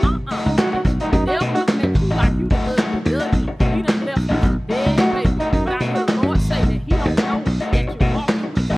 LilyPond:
<<
  \new Staff \with { instrumentName = "Trombone" } { \time 4/4 \key b \major \tempo 4 = 109 r8. dis'16 fis'16 fis'16 r16 dis'16 dis'16 fis'16 r16 fis'16 r4 | r1 | r8. dis'16 fis'16 fis'16 r16 dis'16 dis'16 fis'16 r16 fis'16 r4 | r1 | }
  \new Staff \with { instrumentName = "Overdriven electric guitar" } { \time 4/4 \key b \major r8 <a dis' fis' dis''>16 r16 <a dis' fis' cis''>16 r8 <a dis' fis' dis''>16 r8 <a dis' fis' dis''>16 r4 <a dis' fis' dis''>16 | r8 <a dis' fis' dis''>16 r16 <a dis' fis' cis''>16 r8 <a dis' fis' dis''>16 r8 <a dis' fis' dis''>16 r4 <a dis' fis' dis''>16 | r8 <a dis' fis' dis''>16 r16 <a dis' fis' cis''>16 r8 <a dis' fis' dis''>16 r8 <a dis' fis' dis''>16 r4 <a dis' fis' dis''>16 | r8 <a dis' fis' dis''>16 r16 <a dis' fis' cis''>16 r8 <a dis' fis' dis''>16 r8 <a dis' fis' dis''>16 r4 <a dis' fis' dis''>16 | }
  \new Staff \with { instrumentName = "Slap bass" } { \clef bass \time 4/4 \key b \major b,,16 r8 cis,16 r8 b,,16 r16 fis,16 r16 b,16 r8 fis,16 gis,,16 a,,16 | b,,8 r4 dis,16 r16 b,,16 r16 b,16 r8. b,,16 a,,16 | b,,16 r8 cis,16 r8 b,,16 r16 fis,16 r16 b,16 r8 fis,16 gis,,16 a,,16 | b,,16 r8 dis,16 r8 b,,16 r16 b,16 r16 b,16 r8. b,,16 a,,16 | }
  \new DrumStaff \with { instrumentName = "Drums" } \drummode { \time 4/4 <hh bd>8 hho8 <hc hh sn>8 <hh bd>16 hh16 <hh bd>8 hh16 hh16 <hc hh sn>8 <hho bd>8 | <hh bd>8 <hho bd>8 <hc hh sn>8 hh16 hh16 <hh bd>8 <hh bd>8 <hc hh sn>8 hho8 | <hh bd>8 hho8 <hc hh sn>8 <hh bd>16 hh16 <hh bd>8 hh16 hh16 <hc hh sn>8 <hho bd>8 | <hh bd>8 <hho bd>8 <hc hh sn>8 hho16 hh16 <hh bd>8 <hho bd>8 <hc hh sn>8 hho8 | }
>>